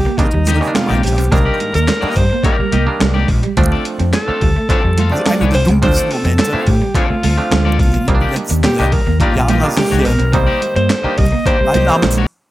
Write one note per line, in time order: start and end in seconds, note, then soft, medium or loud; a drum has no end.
0.00 0.20 G4 medium
0.04 0.11 A#3 soft
0.04 0.17 A#3 medium
0.04 0.11 D4 soft
0.04 muted clean electric guitar stroke medium
0.18 0.29 D#3 medium
0.18 0.29 G3 medium
0.18 0.29 A#3 medium
0.18 0.29 D4 medium
0.18 0.76 D#4 medium
0.18 muted fingered electric bass stroke soft
0.18 muted clean electric guitar stroke soft
0.18 kick medium
0.18 closed hi-hat loud
0.33 0.57 D#2 medium
0.33 0.45 G3 medium
0.33 muted clean electric guitar stroke soft
0.47 0.66 A#3 medium
0.47 0.59 A#3 medium
0.47 0.62 D#4 medium
0.47 0.61 G4 medium
0.47 0.61 D#5 medium
0.47 closed hi-hat medium
0.47 muted conga medium
0.61 1.15 D#3 medium
0.61 1.15 G3 medium
0.61 1.15 A#3 medium
0.61 0.67 C#4 medium
0.61 muted clean electric guitar stroke soft
0.67 1.18 D4 medium
0.74 1.03 F4 loud
0.74 muted clean electric guitar stroke medium
0.74 snare loud
0.74 clap medium
0.74 closed hi-hat medium
0.74 high conga loud
0.89 1.02 A#1 medium
0.89 1.02 A#3 medium
0.89 1.02 D#4 medium
0.89 1.03 G4 medium
0.89 1.03 D5 medium
0.89 high conga medium
1.03 1.19 A#1 medium
1.03 1.15 C4 medium
1.03 1.33 G4 medium
1.03 muted clean electric guitar stroke soft
1.03 open hi-hat medium
1.17 1.30 B1 medium
1.17 1.29 C4 medium
1.17 muted clean electric guitar stroke medium
1.17 closed hi-hat soft
1.32 1.44 C2 loud
1.32 1.86 D#3 loud
1.32 1.86 G3 medium
1.32 1.86 A#3 medium
1.32 1.43 C4 medium
1.32 1.86 D4 loud
1.32 1.74 A#4 loud
1.32 muted clean electric guitar stroke medium
1.32 kick loud
1.32 closed hi-hat medium
1.32 muted conga medium
1.45 1.58 A#3 medium
1.45 1.59 D#4 medium
1.45 1.59 G4 medium
1.45 1.60 D5 medium
1.59 muted clean electric guitar stroke soft
1.59 closed hi-hat medium
1.59 muted conga soft
1.74 1.86 D#2 medium
1.74 1.86 A#3 medium
1.74 2.18 A#4 loud
1.74 muted clean electric guitar stroke medium
1.74 closed hi-hat medium
1.87 muted clean electric guitar stroke soft
1.87 snare loud
1.87 clap medium
1.87 closed hi-hat loud
1.87 high conga medium
2.01 2.24 D#3 medium
2.01 2.24 G3 medium
2.01 2.24 A#3 medium
2.01 2.14 A#3 medium
2.01 2.24 D4 medium
2.01 2.15 D#4 medium
2.01 2.15 G4 medium
2.01 2.16 D#5 medium
2.01 muted fingered electric bass stroke soft
2.15 2.29 G2 medium
2.15 2.29 G3 medium
2.15 2.45 C5 loud
2.15 muted clean electric guitar stroke soft
2.15 kick medium
2.15 open hi-hat medium
2.30 2.37 A#3 soft
2.30 2.43 A#3 medium
2.30 2.37 D4 soft
2.30 muted clean electric guitar stroke medium
2.43 2.55 D#3 medium
2.43 2.55 G3 medium
2.43 2.63 A#3 medium
2.43 2.55 A#3 medium
2.43 2.58 D#4 medium
2.43 2.55 D#4 medium
2.43 2.57 G4 medium
2.43 3.25 A#4 loud
2.43 2.56 D5 loud
2.43 muted clean electric guitar stroke soft
2.43 kick loud
2.43 closed hi-hat medium
2.58 2.71 G3 medium
2.58 muted clean electric guitar stroke soft
2.58 muted fingered electric bass stroke soft
2.72 2.85 C2 medium
2.72 2.87 A#3 medium
2.72 2.85 A#3 medium
2.72 2.86 D#4 medium
2.72 2.86 G4 medium
2.72 2.86 D#5 medium
2.72 closed hi-hat medium
2.72 muted conga medium
2.86 3.41 D#3 medium
2.86 3.41 G3 medium
2.86 3.41 A#3 medium
2.86 3.41 D4 medium
2.86 muted clean electric guitar stroke soft
3.00 3.25 C2 medium
3.00 3.13 G3 medium
3.00 muted clean electric guitar stroke soft
3.00 snare loud
3.00 clap medium
3.00 closed hi-hat medium
3.00 high conga medium
3.14 3.28 A#3 medium
3.14 3.28 D#4 medium
3.14 3.29 G4 medium
3.14 3.29 D5 medium
3.14 high conga medium
3.28 3.41 A#1 medium
3.28 muted clean electric guitar stroke soft
3.28 kick medium
3.28 open hi-hat medium
3.43 3.55 G3 medium
3.43 muted clean electric guitar stroke soft
3.43 closed hi-hat soft
3.57 3.69 D2 loud
3.57 4.11 F3 loud
3.57 4.11 A3 loud
3.57 4.11 C4 loud
3.57 4.11 D4 loud
3.57 3.69 D4 medium
3.57 muted clean electric guitar stroke soft
3.57 kick loud
3.57 closed hi-hat medium
3.57 muted conga medium
3.72 3.84 C4 medium
3.72 3.85 F4 medium
3.72 3.85 A4 medium
3.72 3.85 D5 medium
3.85 muted clean electric guitar stroke soft
3.85 closed hi-hat medium
3.99 4.12 F2 medium
3.99 4.11 C4 medium
3.99 muted clean electric guitar stroke soft
3.99 closed hi-hat soft
4.13 4.66 A4 loud
4.13 muted clean electric guitar stroke soft
4.13 snare loud
4.13 clap medium
4.13 closed hi-hat loud
4.13 high conga medium
4.28 4.49 F3 medium
4.28 4.49 A3 medium
4.28 4.49 C4 medium
4.28 4.41 C4 medium
4.28 4.49 D4 medium
4.28 4.41 F4 medium
4.28 4.42 A4 medium
4.28 4.43 F5 medium
4.28 muted fingered electric bass stroke soft
4.41 4.54 D2 medium
4.41 4.54 G3 medium
4.41 muted clean electric guitar stroke soft
4.41 kick medium
4.41 open hi-hat medium
4.55 4.68 A3 medium
4.55 4.62 C4 soft
4.55 4.62 D4 soft
4.55 muted clean electric guitar stroke soft
4.69 4.80 F3 medium
4.69 4.80 A3 medium
4.69 4.80 C4 medium
4.69 4.90 C4 medium
4.69 4.81 D4 medium
4.69 4.84 F4 loud
4.69 5.09 A4 loud
4.69 4.84 A4 medium
4.69 4.83 D5 loud
4.69 muted fingered electric bass stroke soft
4.69 kick loud
4.69 closed hi-hat loud
4.84 5.08 F2 medium
4.84 4.96 G3 medium
4.84 muted clean electric guitar stroke soft
4.98 5.10 A3 medium
4.98 5.14 C4 medium
4.98 5.13 F4 medium
4.98 5.13 A4 medium
4.98 5.13 F5 medium
4.98 closed hi-hat medium
4.98 muted conga medium
5.12 5.66 F3 medium
5.12 5.66 A3 medium
5.12 5.66 C4 medium
5.12 5.66 D4 medium
5.12 5.51 D5 loud
5.12 muted clean electric guitar stroke soft
5.26 muted clean electric guitar stroke soft
5.26 snare loud
5.26 clap medium
5.26 closed hi-hat medium
5.26 high conga loud
5.41 5.53 C2 medium
5.41 5.53 C4 medium
5.41 5.54 F4 medium
5.41 5.54 A4 medium
5.41 5.55 D5 medium
5.41 high conga medium
5.54 5.67 C2 medium
5.54 5.66 C4 medium
5.54 5.67 C5 loud
5.54 muted clean electric guitar stroke soft
5.54 open hi-hat medium
5.68 5.83 C#2 loud
5.68 5.80 C4 medium
5.68 muted clean electric guitar stroke soft
5.68 closed hi-hat medium
5.82 5.95 D2 loud
5.82 6.37 F3 loud
5.82 6.37 A3 medium
5.82 6.37 C4 medium
5.82 5.94 D4 medium
5.82 6.37 D4 loud
5.82 6.14 C5 loud
5.82 muted clean electric guitar stroke soft
5.82 kick loud
5.82 closed hi-hat medium
5.82 muted conga medium
5.97 6.09 C4 medium
5.97 6.10 F4 medium
5.97 6.10 A4 medium
5.97 6.11 D5 medium
6.10 6.39 A4 medium
6.10 muted clean electric guitar stroke soft
6.10 open hi-hat medium
6.25 6.37 F2 medium
6.25 6.37 C4 medium
6.25 muted clean electric guitar stroke medium
6.25 closed hi-hat medium
6.38 6.71 A4 medium
6.38 muted clean electric guitar stroke soft
6.38 snare loud
6.38 clap medium
6.38 closed hi-hat loud
6.38 high conga medium
6.53 6.75 F3 medium
6.53 6.75 A3 medium
6.53 6.75 C4 medium
6.53 6.66 C4 medium
6.53 6.75 D4 medium
6.53 6.66 F4 medium
6.53 6.67 A4 medium
6.53 6.68 F5 medium
6.53 muted fingered electric bass stroke soft
6.67 6.79 A2 medium
6.67 6.79 A3 medium
6.67 6.98 G4 medium
6.67 muted clean electric guitar stroke soft
6.67 kick medium
6.67 open hi-hat medium
6.81 6.93 G3 medium
6.81 6.88 C4 soft
6.81 6.88 D4 soft
6.81 muted clean electric guitar stroke soft
6.95 7.06 F3 medium
6.95 7.06 A3 medium
6.95 7.06 C4 medium
6.95 7.15 C4 medium
6.95 7.06 D4 medium
6.95 7.10 F4 medium
6.95 7.80 F4 loud
6.95 7.09 A4 medium
6.95 7.08 D5 medium
6.95 muted clean electric guitar stroke soft
6.95 kick medium
6.95 closed hi-hat loud
7.09 7.21 A3 medium
7.09 7.16 C4 soft
7.09 7.16 D4 soft
7.09 muted clean electric guitar stroke soft
7.09 muted fingered electric bass stroke soft
7.23 7.36 D2 medium
7.23 7.35 A3 medium
7.23 7.38 C4 medium
7.23 7.37 F4 medium
7.23 7.36 A4 medium
7.23 7.36 F5 medium
7.23 open hi-hat medium
7.23 muted conga medium
7.37 7.92 F3 medium
7.37 7.92 A3 medium
7.37 7.92 C4 medium
7.37 7.92 D4 medium
7.37 muted clean electric guitar stroke soft
7.51 7.80 D2 loud
7.51 7.63 F3 medium
7.51 muted clean electric guitar stroke soft
7.51 snare loud
7.51 clap medium
7.51 closed hi-hat medium
7.51 high conga medium
7.65 7.78 C4 medium
7.65 7.79 F4 medium
7.65 7.79 A4 medium
7.65 7.80 D5 medium
7.65 high conga medium
7.79 7.92 C2 medium
7.79 8.34 F4 medium
7.79 muted clean electric guitar stroke soft
7.79 kick loud
7.79 open hi-hat medium
7.94 8.05 F3 medium
7.94 muted clean electric guitar stroke soft
7.94 closed hi-hat soft
8.07 8.20 C2 loud
8.07 8.62 D#3 medium
8.07 8.62 G3 medium
8.07 8.62 A#3 medium
8.07 8.19 C4 medium
8.07 8.15 C4 medium
8.07 muted clean electric guitar stroke soft
8.07 kick loud
8.07 closed hi-hat medium
8.07 muted conga medium
8.15 8.66 D4 loud
8.21 8.35 A#3 medium
8.21 8.35 D#4 medium
8.21 8.35 G4 medium
8.21 8.36 D5 medium
8.36 muted clean electric guitar stroke soft
8.36 closed hi-hat medium
8.36 muted conga soft
8.50 8.63 D#2 medium
8.50 8.62 A#3 medium
8.50 muted clean electric guitar stroke soft
8.50 closed hi-hat soft
8.64 8.94 G4 medium
8.64 muted clean electric guitar stroke soft
8.64 snare loud
8.64 clap loud
8.64 closed hi-hat medium
8.64 high conga medium
8.78 8.91 C2 medium
8.78 9.00 D#3 medium
8.78 9.00 G3 medium
8.78 9.01 A#3 medium
8.78 8.91 A#3 medium
8.78 9.01 D4 medium
8.78 8.92 D#4 medium
8.78 8.92 G4 medium
8.78 8.93 D#5 medium
8.92 9.04 G3 medium
8.92 9.20 A#4 medium
8.92 muted clean electric guitar stroke soft
8.92 kick medium
8.92 open hi-hat medium
9.06 9.19 D#2 loud
9.06 9.18 A#3 medium
9.06 9.14 A#3 soft
9.06 9.14 D4 soft
9.06 muted clean electric guitar stroke soft
9.20 9.32 D#3 medium
9.20 9.32 G3 medium
9.20 9.40 A#3 medium
9.20 9.32 A#3 medium
9.20 9.32 D4 medium
9.20 9.35 D#4 medium
9.20 9.73 F4 medium
9.20 9.35 G4 medium
9.20 9.34 D5 medium
9.20 muted fingered electric bass stroke soft
9.20 muted clean electric guitar stroke soft
9.20 kick medium
9.20 closed hi-hat medium
9.34 9.60 A#1 medium
9.34 9.46 G3 medium
9.34 9.42 A#3 soft
9.34 muted clean electric guitar stroke soft
9.48 9.60 A#3 medium
9.48 9.64 A#3 medium
9.48 9.64 D#4 medium
9.48 9.63 G4 medium
9.48 9.63 D#5 medium
9.48 closed hi-hat medium
9.48 muted conga medium
9.63 10.18 D#3 medium
9.63 10.17 G3 medium
9.63 10.18 A#3 medium
9.63 10.18 D4 medium
9.63 muted clean electric guitar stroke soft
9.77 10.06 G4 loud
9.77 muted clean electric guitar stroke soft
9.77 snare loud
9.77 clap medium
9.77 closed hi-hat medium
9.77 high conga loud
9.91 10.04 C2 medium
9.91 10.04 A#3 medium
9.91 10.04 D#4 medium
9.91 10.05 G4 medium
9.91 10.05 D5 medium
9.91 high conga medium
10.05 10.18 A#1 medium
10.05 10.17 C4 medium
10.05 10.35 A#4 loud
10.05 muted clean electric guitar stroke soft
10.05 open hi-hat medium
10.19 10.34 B1 medium
10.19 10.30 C4 medium
10.19 muted clean electric guitar stroke soft
10.19 closed hi-hat medium
10.32 10.46 C2 loud
10.32 10.88 D#3 medium
10.32 10.88 G3 medium
10.32 10.88 A#3 medium
10.32 10.44 C4 medium
10.32 10.88 D#4 loud
10.32 10.76 C5 loud
10.32 muted clean electric guitar stroke soft
10.32 kick loud
10.32 closed hi-hat medium
10.32 muted conga medium
10.47 10.60 A#3 medium
10.47 10.61 D#4 medium
10.47 10.61 G4 medium
10.47 10.62 D5 medium
10.61 muted clean electric guitar stroke soft
10.61 closed hi-hat medium
10.61 muted conga soft
10.76 10.88 G2 medium
10.76 10.87 A#3 medium
10.76 11.20 C5 loud
10.76 muted clean electric guitar stroke medium
10.76 closed hi-hat soft
10.90 muted clean electric guitar stroke soft
10.90 snare loud
10.90 clap loud
10.90 closed hi-hat medium
10.90 high conga medium
11.03 11.26 D#3 medium
11.03 11.26 G3 medium
11.03 11.26 A#3 medium
11.03 11.16 A#3 medium
11.03 11.26 D4 medium
11.03 11.17 D#4 medium
11.03 11.17 G4 medium
11.03 11.18 D#5 medium
11.03 muted fingered electric bass stroke soft
11.17 11.31 C2 medium
11.17 11.30 G3 medium
11.17 11.46 D#5 loud
11.17 muted clean electric guitar stroke soft
11.17 kick medium
11.17 open hi-hat medium
11.32 11.39 A#3 soft
11.32 11.44 A#3 medium
11.32 11.39 D4 soft
11.32 muted clean electric guitar stroke soft
11.46 11.57 D#3 medium
11.46 11.57 G3 medium
11.46 11.65 A#3 medium
11.46 11.57 A#3 medium
11.46 11.57 D4 medium
11.46 11.61 D#4 medium
11.46 11.60 G4 medium
11.46 12.27 C5 loud
11.46 11.59 D5 medium
11.46 kick medium
11.46 closed hi-hat loud
11.61 11.72 G3 medium
11.61 muted fingered electric bass stroke medium
11.61 muted clean electric guitar stroke soft
11.74 11.87 C2 medium
11.74 11.85 A#3 medium
11.74 11.90 A#3 medium
11.74 11.89 D#4 medium
11.74 11.88 G4 medium
11.74 11.89 D#5 medium
11.74 closed hi-hat medium
11.74 muted conga medium
11.89 11.95 D3 medium
11.89 12.27 G3 medium
11.89 12.27 A#3 medium
11.89 12.27 C4 medium
11.89 muted clean electric guitar stroke soft
11.95 12.27 D#3 medium
12.03 12.27 A#1 medium
12.03 12.14 G3 medium
12.03 muted clean electric guitar stroke soft
12.03 snare loud
12.03 clap medium
12.03 closed hi-hat medium
12.03 high conga medium
12.17 12.27 A#3 medium
12.17 12.27 D#4 medium
12.17 12.27 G4 medium
12.17 12.27 D5 medium
12.17 high conga medium